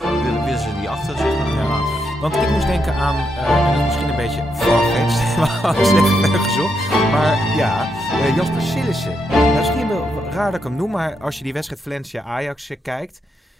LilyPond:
<<
  \new Staff \with { instrumentName = "Violin section" } { \time 4/4 \key d \minor \tempo 4 = 103 a''8 f''8 g''8 a''8 bes''8 d'''16 c'''8. bes''8 | a''8 g''8 a''8 g''8 f''4. r8 | bes''8 g''8 a''8 bes''8 c'''8 d'''8 bes''8. c'''16 | cis'''8 a''16 bes''16 a''8 g''16 bes''16 a''8 g''16 f''16 e''4 |
f''8 r2. r8 | }
  \new Staff \with { instrumentName = "Violin section" } { \time 4/4 \key d \minor <a' d''>8 r4. <g' e''>8 r4. | <a' e''>8 r4. <a' d''>8 r4. | <bes' d''>8 r4. <bes' d''>8 r4. | <g' a'>8 r4. <g' a'>8 r4. |
<f' a'>8 r2. r8 | }
  \new Staff \with { instrumentName = "Viola section" } { \time 4/4 \key d \minor <f f'>8 r4. <g e'>8 r4. | <g e'>8 r4. <f f'>8 r4. | <f f'>8 r4. <bes g'>8 r4. | <a e'>8 r4. <a e'>8 r4. |
<a d'>8 r2. r8 | }
  \new Staff \with { instrumentName = "Cello section" } { \clef bass \time 4/4 \key d \minor d4 r4 d4 r4 | cis4 r4 d4 r4 | bes,4 r4 g,4 r4 | a,4 r4 e,4 r4 |
d8 r2. r8 | }
  \new Staff \with { instrumentName = "Double bass section" } { \clef bass \time 4/4 \key d \minor d,4 r4 d,4 r4 | cis,4 r4 d,4 r4 | bes,,4 r4 g,,4 r4 | a,,4 r4 e,,4 r4 |
d,8 r2. r8 | }
>>